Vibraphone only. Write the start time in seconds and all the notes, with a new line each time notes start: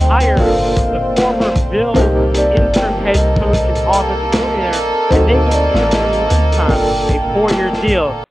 0.00 G5
0.40 F5
2.38 D5
2.76 G5
3.15 D#5
5.47 D#5
5.53 D5
5.92 D#5
6.70 G5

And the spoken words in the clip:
hired the former Bills interim head coach and offensive coordinator, and they gave Anthony Lynn Tom a four-year deal